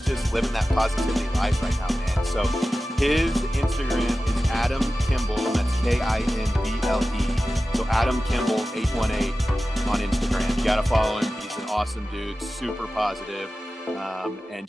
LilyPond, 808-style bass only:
\new Staff \with { instrumentName = "808-style bass" } { \clef bass \time 4/4 \key d \dorian \tempo 4 = 164 d,,4.~ d,,16 e,,4.~ e,,16 f,,8 | d,,4.~ d,,16 e,,8. e,,16 r4 r16 | d,,4.~ d,,16 e,,4.~ e,,16 f,,8 | d,,4.~ d,,16 e,,8. r8 b,,4 |
d,,4.~ d,,16 e,,4.~ e,,16 d,,8 | d,,4.~ d,,16 e,,8. e,,16 r4 r16 | d,,4.~ d,,16 e,,4.~ e,,16 d,,8 | d,,4.~ d,,16 e,,16 r2 |
r1 | r1 | }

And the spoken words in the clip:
just living that positivity life right now, man. So his Instagram is Adam Kimble, and that's K I M B L E. So Adam Kimble one eight on Instagram. You got to follow him. He's an awesome dude, super positive, um, and